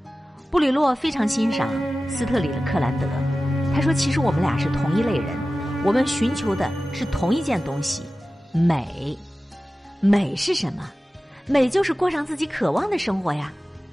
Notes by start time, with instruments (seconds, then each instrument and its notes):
1.09 synth drone F#2 C#3, horsehead fiddle C#4
1.52 synth bell C#5
2.15 horsehead fiddle B3
3.19 horsehead fiddle C#4
4.25 horsehead fiddle D4
5.30 horsehead fiddle D4, ambient pad B4
6.90 horsehead fiddle C#4
8.97 synth bell A4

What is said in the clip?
布吕诺非常欣赏斯特里的克兰德，他说：“其实我们俩是同一类人，我们寻求的是同一件东西——美。美是什么？美就是过上自己渴望的生活呀。